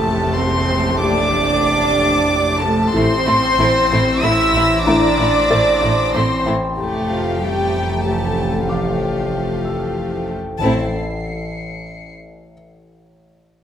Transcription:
Already playing: F1 A1 A3 G4 A4 C5 A5 F6
0.38 C4 C5 C6
1.03 A3 D4 G4 D5 D6
2.61 A3 A4 A5
2.93 A1 A3 C4 E4 C5 C6 E6
3.26 A1 A3 E4 C6
3.58 A1 A3 E4 A#6
3.90 A1 A3 E4
4.22 A1 A3 E4 E5 E6
4.54 A1 A3 E4
4.86 A1 A3 D4 E4 D5 A#5 D6
5.19 A1 A3 E4
5.51 A1 A3 E4 C5 A6
5.82 A1 A3 E4
6.14 A1 A3 C4 E4 C5 C6
6.45 A1 A3 E4 G5
6.77 F1 A1 A3 G4 A4 C5 G5
7.09 F3 F4 F5
7.41 G3 A3 G4 G5
8.05 A3 G4 A4 A5
8.68 F3 A3 F4 G4 F5 D6
9.65 E6
10.60 A1 A3 C4 E4 A4 C5 E5 A5 C7
11.24 C#7

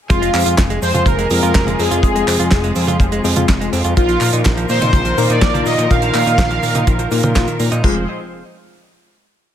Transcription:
0.10 F1 C3 F3 G#3 C4 F4 G#4, kick, closed hi-hat, cabasa
0.22 G#3, closed hi-hat
0.34 F2 C4, clap, open hi-hat, cabasa
0.46 F2 F4, closed hi-hat, cabasa
0.58 F1 F3, kick, snare, clap, closed hi-hat, cabasa
0.70 G#3, closed hi-hat
0.82 F2 C4 C5, open hi-hat, cabasa
0.94 F2 F4, closed hi-hat, high tom, cabasa
1.06 F1 F3 A#4, kick, closed hi-hat, high tom, cabasa
1.19 G#3, closed hi-hat
1.30 F2 G#3 C4 F4 G#4, open hi-hat, cabasa
1.43 F2 F4, closed hi-hat, cabasa
1.55 F1 F3, kick, snare, clap, closed hi-hat, cabasa
1.67 G#3, closed hi-hat, high tom
1.79 F2 C4 G#4, open hi-hat, cabasa
1.91 F2 F4, closed hi-hat, cabasa
2.03 F1 F3 G#3 C4 F4 G#4, kick, closed hi-hat, cabasa
2.15 G#3, closed hi-hat
2.27 F2 C4, clap, open hi-hat, cabasa
2.40 F2 F4, closed hi-hat, cabasa
2.51 F1 F3, kick, snare, clap, closed hi-hat, cabasa
2.64 G#3, closed hi-hat
2.75 F2 C4, open hi-hat, cabasa
2.87 F2 F4, closed hi-hat, high tom, cabasa
3.00 F1 F3, kick, closed hi-hat, cabasa
3.12 G#3, closed hi-hat
3.24 F2 G#3 C4 F4 G#4, open hi-hat, cabasa
3.36 F2 F4, closed hi-hat, high tom, cabasa
3.48 F1 F3, kick, snare, clap, closed hi-hat, cabasa
3.61 G#3, closed hi-hat
3.73 F2 C4, open hi-hat, cabasa
3.84 F2 F4, closed hi-hat, cabasa
3.97 A#1 A#2 D#3 A#3 D#4 F4 A#4, kick, closed hi-hat, cabasa
4.09 F3, closed hi-hat
4.21 A#2 A#3, clap, open hi-hat, cabasa
4.33 A#2 D#4, closed hi-hat, cabasa
4.45 A#1 D#3, kick, snare, clap, closed hi-hat, cabasa
4.57 F3, closed hi-hat
4.69 A#2 A#3 C5, open hi-hat, cabasa
4.81 A#2 D#4, closed hi-hat, high tom, cabasa
4.93 A#1 D#3, kick, closed hi-hat, high tom, cabasa
5.05 F3, closed hi-hat
5.18 A#2 A#3 D#4 F4 A#4, open hi-hat, cabasa
5.30 A#2 D#4 D5, closed hi-hat, cabasa
5.42 A#1 D#3, kick, snare, clap, closed hi-hat, cabasa
5.54 F3, closed hi-hat, high tom
5.66 A#2 A#3 D#5, open hi-hat, cabasa
5.78 A#2 D#4, closed hi-hat, cabasa
5.90 A#1 A#2 D#3 A#3 D#4 F4 A#4 F5, kick, closed hi-hat, cabasa
6.02 F3, closed hi-hat
6.14 A#2 A#3, clap, open hi-hat, cabasa
6.27 A#2 D#4, closed hi-hat, cabasa
6.38 A#1 D#3, kick, snare, clap, closed hi-hat, cabasa
6.51 F3, closed hi-hat
6.63 A#2 A#3, open hi-hat, cabasa
6.75 A#2 D#4, closed hi-hat, high tom, cabasa
6.87 A#1 D#3, kick, closed hi-hat, cabasa
6.99 F3, closed hi-hat
7.11 A#2 A#3 D#4 F4 A#4, open hi-hat, cabasa
7.23 A#2 F3, closed hi-hat, high tom, cabasa
7.35 A#1 F4, kick, snare, clap, closed hi-hat, cabasa
7.48 D#3, closed hi-hat
7.60 A#2 A#3, open hi-hat, cabasa
7.72 A#2 D#4, closed hi-hat, cabasa
7.84 F1 F3 G#3 C4 F4 G#4 C5, kick, splash

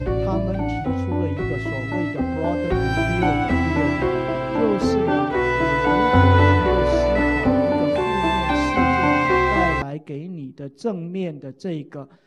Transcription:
0.06 A1 F#4 D5
0.32 E4 D5
0.54 G5
0.59 D4 F#5
0.85 F#2 C4 B4
1.11 D4
1.37 A1 F#4 E5
1.65 E4
1.92 D4
2.18 E2 C4 C5
2.44 D4
2.70 A1 C3 A3 E4 F#4 G4 G5
2.97 E4
3.22 D4 F#5
3.48 E2 C4 E5
3.76 D4
4.01 A1 F#4 C5
4.28 E4
4.55 D4
4.81 E2 C4 A4
5.08 D4 G4
5.33 B1 D3 B3 F#4 A4 B4 E5
5.60 E4
5.85 D4 F#5
6.13 F#2 C4
6.38 D4 E5
6.64 B1 F#4 D5
6.92 E4
7.15 D4 E5
7.44 F#2 C4 D5
7.72 D4
7.96 C2 C3 A3 F#4 G4 C5 A5
8.23 E4
8.49 D4 G5
8.75 E2 C4 F#5
9.03 D4
9.27 C2 F#4 E5
9.56 E4

